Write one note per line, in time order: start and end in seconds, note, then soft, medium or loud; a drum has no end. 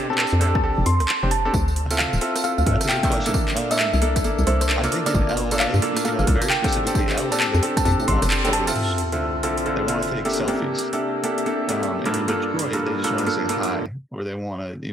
0.10 0.39 C4 medium
0.10 0.39 D4 medium
0.10 0.39 G4 medium
0.10 0.39 A4 medium
0.10 0.15 A5 medium
0.18 0.27 A5 medium
0.18 clap loud
0.33 0.65 F2 medium
0.33 cross-stick soft
0.41 0.62 C4 medium
0.41 0.61 D4 medium
0.41 0.61 G4 medium
0.41 0.61 A4 medium
0.41 open hi-hat loud
0.55 0.60 A5 medium
0.55 kick loud
0.55 cross-stick medium
0.63 0.74 C2 medium
0.63 0.84 C4 medium
0.63 0.84 D4 medium
0.63 0.84 G4 medium
0.63 0.84 A4 medium
0.63 0.73 A5 medium
0.78 0.84 F1 medium
0.86 1.02 F2 medium
0.86 1.05 C6 medium
0.86 open hi-hat loud
1.00 1.06 C2 medium
1.00 cross-stick medium
1.00 open hi-hat medium
1.09 clap loud
1.23 1.50 F1 medium
1.23 1.28 C4 medium
1.23 1.28 D4 medium
1.23 1.28 G4 medium
1.23 1.28 C5 medium
1.31 1.40 A5 medium
1.31 open hi-hat medium
1.45 1.50 C4 medium
1.45 1.50 D4 medium
1.45 1.50 G4 medium
1.45 1.50 A4 medium
1.45 1.51 A5 medium
1.54 2.07 D2 loud
1.54 kick loud
1.54 tambourine medium
1.68 tambourine soft
1.76 open hi-hat medium
1.91 2.19 C4 medium
1.91 2.19 E4 medium
1.91 2.19 F4 medium
1.91 2.19 A4 medium
1.91 closed hi-hat medium
1.91 tambourine medium
1.99 2.17 F5 medium
1.99 clap loud
1.99 tambourine medium
2.13 2.19 D1 medium
2.13 cross-stick soft
2.13 tambourine soft
2.21 2.42 C4 medium
2.21 2.42 E4 medium
2.21 2.42 F4 medium
2.21 2.42 A4 medium
2.21 open hi-hat loud
2.36 cross-stick medium
2.36 closed hi-hat medium
2.36 tambourine medium
2.44 2.64 C4 medium
2.44 2.64 E4 medium
2.44 2.64 F4 medium
2.44 2.64 A4 medium
2.44 2.53 F5 medium
2.44 closed hi-hat soft
2.44 tambourine soft
2.58 2.64 D2 medium
2.58 2.63 F5 medium
2.58 tambourine soft
2.66 2.77 G2 medium
2.66 3.00 C4 medium
2.66 3.00 E4 medium
2.66 3.00 F4 medium
2.66 3.00 A4 medium
2.66 kick loud
2.66 open hi-hat loud
2.81 cross-stick medium
2.81 closed hi-hat medium
2.81 tambourine medium
2.89 2.98 G5 medium
2.89 clap loud
2.89 tambourine medium
3.03 3.22 A#3 medium
3.03 3.22 D4 medium
3.03 3.22 E4 medium
3.03 3.22 A4 medium
3.03 3.08 G5 medium
3.03 kick loud
3.03 closed hi-hat medium
3.03 tambourine soft
3.12 open hi-hat medium
3.26 3.68 A#3 medium
3.26 3.68 D4 medium
3.26 3.67 E4 medium
3.26 3.68 A4 medium
3.26 closed hi-hat medium
3.26 tambourine medium
3.34 kick loud
3.34 tambourine medium
3.48 clap medium
3.48 tambourine soft
3.57 open hi-hat loud
3.71 4.00 A#3 medium
3.71 4.00 D4 medium
3.71 4.00 E4 medium
3.71 4.00 A4 medium
3.71 3.78 E5 medium
3.71 closed hi-hat medium
3.71 tambourine medium
3.79 3.88 E5 medium
3.79 clap loud
3.79 tambourine medium
3.93 4.26 C2 medium
3.93 3.99 E5 medium
3.93 cross-stick soft
3.93 tambourine soft
4.02 4.22 A#3 medium
4.02 4.22 D4 medium
4.02 4.22 E4 medium
4.02 4.22 A4 loud
4.02 open hi-hat loud
4.16 kick loud
4.16 cross-stick medium
4.16 closed hi-hat medium
4.16 tambourine medium
4.24 4.35 G1 medium
4.24 4.45 A#3 medium
4.24 4.45 D4 medium
4.24 4.45 E4 medium
4.24 4.45 A4 medium
4.24 closed hi-hat soft
4.24 tambourine medium
4.39 4.45 C2 medium
4.39 tambourine soft
4.47 4.88 C2 loud
4.47 4.80 A#3 medium
4.47 4.80 D4 medium
4.47 4.80 E4 medium
4.47 4.80 A4 medium
4.47 4.56 C5 medium
4.47 open hi-hat loud
4.61 4.66 C5 medium
4.61 cross-stick medium
4.61 closed hi-hat medium
4.61 tambourine medium
4.69 clap loud
4.69 tambourine medium
4.84 5.03 A#3 medium
4.84 5.03 D4 medium
4.84 5.03 F4 medium
4.84 5.03 A4 loud
4.84 closed hi-hat medium
4.84 tambourine soft
4.92 open hi-hat loud
5.06 5.48 A#3 medium
5.06 5.48 D4 medium
5.06 5.48 F4 medium
5.06 5.48 A4 medium
5.06 5.68 D5 medium
5.06 closed hi-hat medium
5.06 tambourine medium
5.15 5.68 G1 loud
5.15 kick loud
5.15 tambourine medium
5.29 tambourine soft
5.37 open hi-hat loud
5.51 5.80 A#3 medium
5.51 5.80 D4 medium
5.51 5.80 F4 medium
5.51 5.80 A4 medium
5.51 closed hi-hat medium
5.51 tambourine medium
5.60 5.78 F5 medium
5.60 clap loud
5.60 tambourine medium
5.74 5.80 G2 medium
5.74 cross-stick soft
5.74 tambourine soft
5.82 6.03 A#3 medium
5.82 6.03 D4 medium
5.82 6.03 F4 medium
5.82 6.03 A4 medium
5.82 open hi-hat loud
5.96 cross-stick medium
5.96 closed hi-hat medium
5.96 tambourine medium
6.05 6.25 A#3 medium
6.05 6.25 D4 medium
6.05 6.25 F4 medium
6.05 6.25 A4 medium
6.05 6.14 F5 medium
6.05 closed hi-hat soft
6.05 tambourine medium
6.19 6.25 G1 medium
6.19 6.24 F5 medium
6.19 tambourine soft
6.27 6.38 C2 loud
6.27 6.61 A#3 medium
6.27 6.61 D4 medium
6.27 6.61 F4 medium
6.27 6.61 A4 medium
6.27 kick loud
6.27 open hi-hat loud
6.42 cross-stick medium
6.42 closed hi-hat medium
6.42 tambourine medium
6.50 6.59 G5 medium
6.50 clap loud
6.50 tambourine soft
6.64 6.83 C4 medium
6.64 6.83 D4 medium
6.64 6.83 G4 medium
6.64 6.83 A4 medium
6.64 6.70 G5 medium
6.64 kick loud
6.64 closed hi-hat medium
6.64 tambourine soft
6.72 open hi-hat loud
6.87 7.28 C4 medium
6.87 7.28 D4 medium
6.87 7.28 G4 medium
6.87 7.28 A4 medium
6.87 closed hi-hat medium
6.87 tambourine medium
6.95 kick loud
6.95 tambourine medium
7.09 clap medium
7.09 tambourine soft
7.18 open hi-hat loud
7.32 7.61 C4 medium
7.32 7.61 D4 medium
7.32 7.61 G4 medium
7.32 7.61 A4 medium
7.32 7.37 A5 medium
7.32 closed hi-hat medium
7.32 tambourine medium
7.40 7.49 A5 medium
7.40 clap loud
7.40 tambourine soft
7.54 7.60 F2 medium
7.54 cross-stick soft
7.54 tambourine soft
7.63 7.83 C4 medium
7.63 7.83 D4 medium
7.63 7.83 G4 medium
7.63 7.83 A4 medium
7.63 open hi-hat loud
7.77 7.82 A5 medium
7.77 kick loud
7.77 cross-stick medium
7.77 closed hi-hat medium
7.77 tambourine medium
7.85 7.96 F2 loud
7.85 8.06 C4 medium
7.85 8.06 D4 medium
7.85 8.06 G4 medium
7.85 8.06 A4 medium
7.85 7.94 A5 medium
7.85 closed hi-hat soft
7.85 tambourine soft
8.00 tambourine soft
8.08 8.18 A1 loud
8.08 8.41 C4 medium
8.08 8.41 D4 medium
8.08 8.41 G4 medium
8.08 8.41 A4 medium
8.08 8.26 C6 medium
8.08 kick medium
8.08 open hi-hat loud
8.22 8.72 F1 medium
8.22 cross-stick medium
8.22 closed hi-hat medium
8.22 tambourine medium
8.30 clap loud
8.30 tambourine medium
8.45 8.64 C4 medium
8.45 8.64 D4 medium
8.45 8.64 G4 medium
8.45 8.64 A4 medium
8.45 closed hi-hat medium
8.45 tambourine soft
8.53 8.62 A5 medium
8.53 open hi-hat loud
8.67 8.98 C4 medium
8.67 8.98 E4 medium
8.67 8.98 F4 medium
8.67 8.98 A4 loud
8.67 8.73 A5 medium
8.67 closed hi-hat medium
8.67 tambourine medium
8.76 crash medium
8.76 sub drop medium
8.98 open hi-hat medium
9.12 9.41 D3 medium
9.12 9.41 C4 medium
9.12 9.41 E4 medium
9.12 9.41 F4 medium
9.12 9.41 A4 medium
9.12 closed hi-hat medium
9.43 9.64 D3 medium
9.43 9.64 C4 medium
9.43 9.64 E4 medium
9.43 9.64 F4 medium
9.43 9.64 A4 medium
9.43 open hi-hat loud
9.57 closed hi-hat medium
9.66 9.86 D3 medium
9.66 9.86 C4 medium
9.66 9.86 E4 medium
9.66 9.86 F4 medium
9.66 9.86 A4 medium
9.66 closed hi-hat soft
9.88 10.22 D3 medium
9.88 10.22 C4 medium
9.88 10.22 E4 medium
9.88 10.22 F4 medium
9.88 10.22 A4 medium
9.88 open hi-hat loud
10.03 closed hi-hat medium
10.25 10.44 C3 medium
10.25 10.44 A#3 medium
10.25 10.44 D4 medium
10.25 10.44 E4 medium
10.25 10.44 G4 medium
10.25 10.44 A4 medium
10.25 closed hi-hat soft
10.33 open hi-hat loud
10.48 10.89 C3 medium
10.48 10.89 A#3 medium
10.48 10.89 D4 medium
10.48 10.89 E4 medium
10.48 10.89 G4 medium
10.48 10.89 A4 medium
10.48 closed hi-hat medium
10.79 open hi-hat medium
10.93 11.22 C3 medium
10.93 11.22 A#3 medium
10.93 11.22 D4 medium
10.93 11.22 E4 medium
10.93 11.22 G4 medium
10.93 11.22 A4 medium
10.93 closed hi-hat medium
11.24 11.44 C3 medium
11.24 11.44 A#3 medium
11.24 11.44 D4 medium
11.24 11.44 E4 medium
11.24 11.44 G4 medium
11.24 11.44 A4 medium
11.24 open hi-hat loud
11.38 closed hi-hat medium
11.46 11.67 C3 medium
11.46 11.67 A#3 medium
11.46 11.67 D4 medium
11.46 11.67 E4 medium
11.46 11.67 G4 medium
11.46 11.67 A4 medium
11.46 closed hi-hat soft
11.69 12.02 C3 medium
11.69 12.02 A#3 medium
11.69 12.02 D4 medium
11.69 12.02 E4 medium
11.69 12.02 G4 medium
11.69 12.02 A4 medium
11.69 open hi-hat loud
11.83 open hi-hat medium
12.05 12.25 G2 medium
12.05 12.25 A#3 medium
12.05 12.25 D4 medium
12.05 12.25 F4 medium
12.05 12.25 A4 medium
12.05 closed hi-hat soft
12.14 open hi-hat loud
12.28 12.70 G2 medium
12.28 12.70 A#3 medium
12.28 12.70 D4 medium
12.28 12.70 F4 medium
12.28 12.70 A4 medium
12.28 closed hi-hat medium
12.59 open hi-hat medium
12.73 13.02 G2 medium
12.73 13.02 A#3 medium
12.73 13.02 D4 medium
12.73 13.02 F4 medium
12.73 13.02 A4 medium
12.73 closed hi-hat medium
13.04 13.25 G2 medium
13.04 13.25 A#3 medium
13.04 13.25 D4 medium
13.04 13.25 F4 medium
13.04 13.25 A4 medium
13.04 open hi-hat loud
13.18 closed hi-hat medium
13.27 13.47 G2 medium
13.27 13.47 A#3 medium
13.27 13.47 D4 medium
13.27 13.47 F4 medium
13.27 13.47 A4 medium
13.27 closed hi-hat soft
13.49 13.83 G2 medium
13.49 13.83 A#3 medium
13.49 13.83 D4 medium
13.49 13.83 F4 medium
13.49 13.83 A4 medium
13.49 open hi-hat loud
13.63 closed hi-hat medium